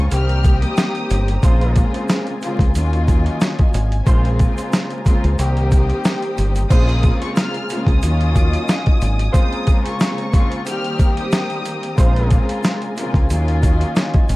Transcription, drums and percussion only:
0.11 closed hi-hat, shaker
0.29 closed hi-hat
0.44 kick, closed hi-hat, shaker
0.62 closed hi-hat
0.77 snare, closed hi-hat, shaker
0.95 closed hi-hat
1.10 closed hi-hat, shaker
1.28 closed hi-hat
1.43 kick, closed hi-hat, shaker
1.61 closed hi-hat
1.76 kick, closed hi-hat, shaker
1.94 closed hi-hat
2.09 snare, closed hi-hat, shaker
2.27 closed hi-hat
2.42 closed hi-hat, shaker
2.59 kick, closed hi-hat
2.75 closed hi-hat, shaker
2.93 closed hi-hat
3.08 kick, closed hi-hat, shaker
3.26 closed hi-hat
3.41 snare, closed hi-hat, shaker
3.59 kick, closed hi-hat
3.74 closed hi-hat, shaker
3.92 closed hi-hat
4.07 kick, closed hi-hat, shaker
4.25 closed hi-hat
4.39 kick, closed hi-hat, shaker
4.58 closed hi-hat, shaker
4.73 snare, closed hi-hat, shaker
4.90 closed hi-hat
5.06 kick, closed hi-hat, shaker
5.24 closed hi-hat
5.39 closed hi-hat, shaker
5.57 closed hi-hat
5.72 kick, closed hi-hat, shaker
5.90 closed hi-hat
6.04 snare, closed hi-hat, shaker
6.22 closed hi-hat
6.38 closed hi-hat, shaker
6.55 closed hi-hat, shaker
6.70 kick, closed hi-hat, crash, shaker
6.89 closed hi-hat
7.03 kick, closed hi-hat, shaker
7.22 closed hi-hat
7.36 snare, closed hi-hat, shaker
7.54 closed hi-hat
7.69 closed hi-hat, shaker
7.87 kick, closed hi-hat
8.03 closed hi-hat, shaker
8.21 closed hi-hat
8.35 kick, closed hi-hat, shaker
8.53 closed hi-hat
8.68 snare, closed hi-hat, shaker
8.86 kick, closed hi-hat
9.01 closed hi-hat, shaker
9.19 closed hi-hat
9.34 kick, closed hi-hat, shaker
9.53 closed hi-hat
9.67 kick, closed hi-hat, shaker
9.86 closed hi-hat
10.00 snare, closed hi-hat, shaker
10.18 closed hi-hat
10.33 kick, closed hi-hat, shaker
10.52 closed hi-hat
10.66 closed hi-hat, shaker
10.84 closed hi-hat
10.99 kick, closed hi-hat, shaker
11.17 closed hi-hat
11.32 snare, closed hi-hat, shaker
11.50 closed hi-hat
11.65 closed hi-hat, shaker
11.83 closed hi-hat
11.98 kick, closed hi-hat, shaker
12.16 closed hi-hat
12.30 kick, closed hi-hat, shaker
12.49 closed hi-hat
12.64 snare, closed hi-hat, shaker
12.82 closed hi-hat
12.97 closed hi-hat, shaker
13.14 kick, closed hi-hat
13.30 closed hi-hat, shaker
13.48 closed hi-hat
13.63 kick, closed hi-hat, shaker
13.81 closed hi-hat
13.96 snare, closed hi-hat, shaker
14.14 kick, closed hi-hat
14.29 closed hi-hat, shaker

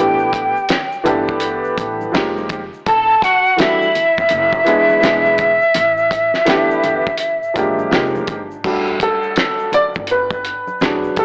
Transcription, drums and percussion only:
0.19 shaker
0.33 kick, closed hi-hat, high conga, shaker
0.57 shaker
0.69 snare, closed hi-hat, low conga, shaker
0.92 shaker
1.06 closed hi-hat, low conga, shaker
1.28 kick, shaker
1.40 closed hi-hat, shaker
1.64 shaker
1.78 kick, closed hi-hat, shaker
2.01 high conga, shaker
2.14 snare, closed hi-hat, shaker
2.37 high conga, shaker
2.49 kick, closed hi-hat, low conga, shaker
2.73 shaker
2.86 kick, closed hi-hat, shaker
3.10 shaker
3.22 kick, closed hi-hat, high conga, shaker
3.46 shaker
3.58 snare, closed hi-hat, low conga, shaker
3.82 shaker
3.95 closed hi-hat, low conga, shaker
4.17 kick, shaker
4.29 closed hi-hat, shaker
4.53 kick, shaker
4.67 closed hi-hat, shaker
4.89 high conga, shaker
5.02 snare, closed hi-hat, shaker
5.25 high conga, shaker
5.38 kick, closed hi-hat, low conga, shaker
5.61 shaker
5.74 closed hi-hat, shaker
5.97 shaker
6.11 kick, closed hi-hat, high conga, shaker
6.34 snare, shaker
6.46 snare, closed hi-hat, high conga, low conga, shaker
6.71 shaker
6.84 closed hi-hat, high conga, low conga, shaker
7.06 kick, shaker
7.18 closed hi-hat, shaker
7.43 shaker
7.56 kick, closed hi-hat, shaker
7.79 high conga, shaker
7.93 snare, closed hi-hat, shaker
8.15 high conga, shaker
8.27 kick, closed hi-hat, low conga, shaker
8.51 shaker
8.64 kick, crash, shaker
8.87 shaker
9.00 kick, closed hi-hat, high conga, shaker
9.23 shaker
9.36 snare, closed hi-hat, high conga, low conga, shaker
9.59 shaker
9.72 closed hi-hat, high conga, low conga, shaker
9.95 kick, shaker
10.07 closed hi-hat, shaker
10.30 kick, shaker
10.44 closed hi-hat, shaker
10.67 high conga, shaker
10.81 snare, closed hi-hat, shaker
11.04 shaker
11.16 kick, closed hi-hat, low conga, shaker

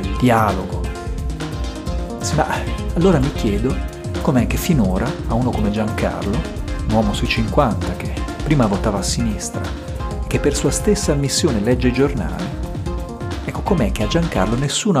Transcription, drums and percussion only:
0.04 kick, closed hi-hat
0.15 closed hi-hat
0.26 closed hi-hat
0.38 closed hi-hat
0.49 snare, clap, closed hi-hat
0.61 closed hi-hat
0.72 kick, closed hi-hat
0.84 closed hi-hat
0.95 closed hi-hat, open hi-hat
1.07 closed hi-hat
1.18 kick, closed hi-hat
1.30 snare, closed hi-hat
1.41 snare, clap, closed hi-hat
1.53 kick, closed hi-hat
1.64 snare, closed hi-hat
1.75 snare, closed hi-hat
1.87 kick, closed hi-hat
1.98 snare, closed hi-hat
2.10 closed hi-hat
2.21 snare, closed hi-hat
2.32 snare, clap, closed hi-hat
2.44 snare, closed hi-hat
2.56 snare, closed hi-hat
2.67 snare, closed hi-hat
2.78 kick, closed hi-hat
2.90 closed hi-hat
3.01 snare, closed hi-hat
3.13 kick, closed hi-hat
3.24 snare, clap, closed hi-hat
3.35 closed hi-hat
3.47 kick, closed hi-hat
3.58 closed hi-hat
3.70 kick, closed hi-hat
3.81 closed hi-hat
3.93 closed hi-hat
4.04 closed hi-hat
4.16 snare, clap, closed hi-hat
4.27 closed hi-hat
4.38 kick, closed hi-hat
4.50 closed hi-hat
4.61 closed hi-hat, open hi-hat
4.73 closed hi-hat
4.84 kick, closed hi-hat
4.96 snare, closed hi-hat
5.07 snare, clap, closed hi-hat
5.19 kick, closed hi-hat
5.30 snare, closed hi-hat
5.42 snare, closed hi-hat
5.53 kick, closed hi-hat
5.65 snare, closed hi-hat
5.76 closed hi-hat
5.88 snare, closed hi-hat
5.99 snare, clap, closed hi-hat
6.10 snare, closed hi-hat
6.22 snare, closed hi-hat
6.33 snare, closed hi-hat
6.45 snare, closed hi-hat
6.56 closed hi-hat
6.68 snare, closed hi-hat
6.79 kick, closed hi-hat
6.91 snare, clap, closed hi-hat
7.02 closed hi-hat
7.14 kick, closed hi-hat
7.25 snare, closed hi-hat
7.36 closed hi-hat
7.48 kick, closed hi-hat
7.60 snare
7.71 closed hi-hat
7.82 snare, clap, closed hi-hat
7.94 closed hi-hat
8.05 closed hi-hat
8.17 snare, closed hi-hat
8.28 snare, closed hi-hat
8.40 snare, closed hi-hat
8.51 snare, closed hi-hat
8.63 snare, closed hi-hat
8.74 kick, clap, closed hi-hat
8.85 snare, closed hi-hat
8.97 kick
9.08 snare, closed hi-hat
9.20 kick, closed hi-hat
9.31 snare
9.43 closed hi-hat
9.54 snare
9.65 snare, clap, closed hi-hat
9.77 snare
9.88 snare, closed hi-hat
10.00 snare
10.11 kick, closed hi-hat
10.22 closed hi-hat
10.34 snare, closed hi-hat
10.46 kick
10.57 snare, clap, closed hi-hat
10.80 kick, closed hi-hat
11.03 kick, closed hi-hat
11.26 closed hi-hat
11.48 snare, clap, closed hi-hat
11.71 kick, closed hi-hat
11.94 open hi-hat
12.17 kick, closed hi-hat
12.29 snare
12.40 snare, clap, closed hi-hat
12.52 kick
12.63 snare, closed hi-hat
12.75 snare
12.86 kick, closed hi-hat
12.98 snare
13.09 closed hi-hat
13.21 snare
13.32 snare, clap, closed hi-hat
13.43 snare
13.55 snare, closed hi-hat
13.66 snare
13.78 kick, closed hi-hat
13.89 closed hi-hat
14.00 snare, closed hi-hat
14.12 kick
14.23 snare, clap, closed hi-hat
14.46 snare, closed hi-hat
14.52 snare, closed hi-hat
14.58 snare, closed hi-hat

